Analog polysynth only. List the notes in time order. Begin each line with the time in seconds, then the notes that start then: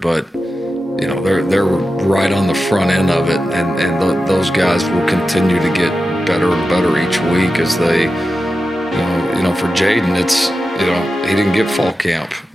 0.34 C#4 F4 A#4 C5
2.22 C#4 F4 G#4 C#5
4.63 A#3 D#4 G#4 A#4
6.50 A#3 D#4 F#4 A#4
8.91 C4 C#4 F4 A#4
10.79 G#3 C#4 F4 G#4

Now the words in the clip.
But you know, they're they're right on the front end of it, and and th- those guys will continue to get better and better each week as they, you know, you know, for Jadon, it's you know, he didn't get fall camp.